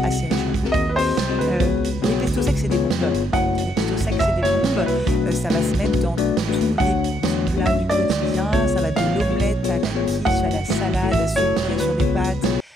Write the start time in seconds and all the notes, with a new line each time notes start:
Already playing: C2 C3 C4 F#4 G#4 D#5 F#5
0.12 closed hi-hat
0.30 C#2 C4 F#4 G#4 F#5, snare, closed hi-hat
0.54 kick, closed hi-hat
0.64 C4 F#4 G#4 A#4, snare
0.72 D#2 D#5, kick, closed hi-hat
0.89 B4
0.96 C4 F#4 G#4 C5 D#5, closed hi-hat
1.17 C2, snare, closed hi-hat
1.29 C4 F#4 G#4 D#5
1.39 D2 B4, closed hi-hat
1.59 C#2 C#3 B3 F#4 G#4 C#5, kick, closed hi-hat
1.84 closed hi-hat
2.02 B1 B3 F#4 G#4 C#5, snare, closed hi-hat
2.27 D2, kick, closed hi-hat
2.36 B3 F#4 G#4 B4
2.46 C#2 C#3, kick, closed hi-hat
2.70 B3 F4 G#4 C#5, snare, closed hi-hat
2.90 F2, snare, closed hi-hat
3.01 B3 F4 G#4 C#5
3.14 G1, closed hi-hat
3.33 F#1 A3 E4 F#4 C#5 F#5, kick, closed hi-hat
3.58 closed hi-hat
3.77 A1 A3 E4 F#4 A4, snare, closed hi-hat
4.01 G#1, kick, closed hi-hat
4.10 A3 E4 F#4 C#5, snare
4.19 F#1 E5, kick, closed hi-hat
4.43 A#3 E4 F#4 C#5, snare, closed hi-hat
4.63 A#1, snare, closed hi-hat
4.75 A#3 E4 F#4 E5
4.86 C2 B4, closed hi-hat
5.06 B1 B2 A3 D4 F#4 B4, kick, closed hi-hat
5.31 closed hi-hat
5.50 D2 A3 D4 F#4 B4, snare, closed hi-hat
5.74 C#2, kick, closed hi-hat
5.83 A3 D4 F#4 B4, snare
5.93 B1, kick, closed hi-hat
6.17 A3 D4 F#4 D5, closed hi-hat
6.37 A1, snare, closed hi-hat
6.48 A3 D4 F#4 B4
6.61 D#2, closed hi-hat
6.78 D2 D3 A3 D4 F#4 C#5 F#5, kick, closed hi-hat
7.04 closed hi-hat
7.23 E2 A3 D4 F#4 C#5, snare, closed hi-hat
7.47 kick, closed hi-hat
7.56 A3 D4 F#4 C#5
7.65 F#2 E5, kick, closed hi-hat
7.89 A3 D4 F#4 C#5 D5, closed hi-hat
8.09 D2, snare, closed hi-hat
8.21 A3 D4 F#4 C#5
8.34 D2, closed hi-hat
8.52 C#2 C#3 B3 F4 G#4 C#5, kick, closed hi-hat
8.77 closed hi-hat
8.96 A1 B3 F4 G#4 C#5 F5, snare, closed hi-hat
9.20 C#5, kick, closed hi-hat
9.30 B3 F4 G#4 C#5
9.39 B1, kick, closed hi-hat
9.63 B3 F4 G#4 C#5, closed hi-hat
9.83 A1, snare, closed hi-hat
9.95 B3 F4 G#4 C#5
10.07 G1, closed hi-hat
10.25 F#1 A3 E4 F#4 C#5 F#5, kick, closed hi-hat
10.51 closed hi-hat
10.69 G#1 A3 E4 F#4 E5, snare, closed hi-hat
10.94 kick, closed hi-hat
11.03 A3 E4 F#4 A4
11.11 A1 E5, kick, closed hi-hat
11.36 F#1 A3 E4 F#4 A4 C#5, closed hi-hat
11.56 E1, snare, closed hi-hat
11.68 A3 E4 F#4 B4 C#5
11.80 D2 B4, closed hi-hat
12.00 C#2 C#3 B3 F4 G#4 C#5, kick, closed hi-hat
12.24 closed hi-hat
12.43 B1 B3 F4 G#4 C#5, snare, closed hi-hat